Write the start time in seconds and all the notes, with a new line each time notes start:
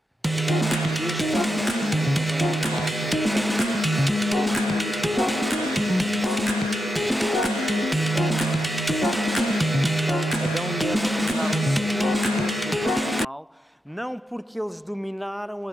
0.24 D#3, kick, ride
0.38 ride
0.48 D#3 F#3 C#4 F4, ride
0.61 snare
0.71 snare, clap, ride
0.85 kick
0.96 ride
1.09 ride
1.19 D#4, kick, ride
1.34 F#3 G#3 C#4 F4, snare
1.44 snare, ride
1.56 snare
1.68 A#3, snare, clap, ride
1.82 G#3
1.92 D#3, kick, ride
2.06 C#3
2.16 kick, ride
2.29 ride
2.40 D#3 F#3 C#4 F4, ride
2.53 ride
2.63 snare, clap, ride
2.78 kick
2.87 ride
3.12 D#4, kick, ride
3.25 G#3, snare
3.36 snare, ride
3.49 snare
3.59 A#3, snare, clap, ride
3.74 G#3
3.84 D#3, ride
3.98 C#3
4.07 G#3, kick, ride
4.22 ride
4.31 G#3 A#3 C4 F#4, ride
4.46 snare
4.56 snare, clap, ride
4.70 kick
4.80 ride
4.93 ride
5.03 G#4, kick, ride
5.17 A#3 C4 F#4, snare
5.28 snare, ride
5.41 snare
5.52 D#4, snare, clap, ride
5.65 C4
5.76 G#3, kick, ride
5.90 F#3
6.00 G#3, kick, ride
6.13 ride
6.24 G#3 A#3 C4 F#4, snare, ride
6.37 snare, ride
6.48 snare, clap, ride
6.62 kick
6.72 ride
6.96 G#4, kick, ride
7.10 C4, snare
7.21 G#4, snare, ride
7.33 A#3 C4 F#4, snare
7.44 G#3, snare, clap, ride
7.58 C4
7.68 G#3, ride
7.82 C4
7.92 D#3, kick, ride
8.06 ride
8.16 D#3 F#3 C#4 F4, ride
8.30 snare
8.40 snare, clap, ride
8.54 kick
8.64 ride
8.78 ride
8.87 D#4, kick, ride
9.02 F#3 G#3 C#4 F4, snare
9.13 snare, ride
9.27 snare
9.36 A#3, snare, clap, ride
9.50 G#3
9.60 D#3, kick, ride
9.74 C#3
9.84 D#3, kick, ride
9.99 ride
10.08 D#3 F#3 C#4 F4, ride
10.22 ride
10.32 snare, clap, ride
10.45 kick
10.56 ride
10.81 D#4, kick, ride
10.94 G#3, snare
11.04 snare, ride
11.18 snare
11.29 A#3, snare, clap, ride
11.42 G#3
11.53 D#3, ride
11.66 C#3
11.76 G#3, kick, ride
11.90 ride
12.00 G#3 A#3 C4 F#4, ride
12.14 snare
12.25 snare, clap, ride
12.39 kick
12.49 ride
12.62 ride
12.72 G#4, kick, ride
12.86 A#3 C4 F#4, snare
12.96 snare, ride
13.11 snare
13.20 D#4, snare, clap, ride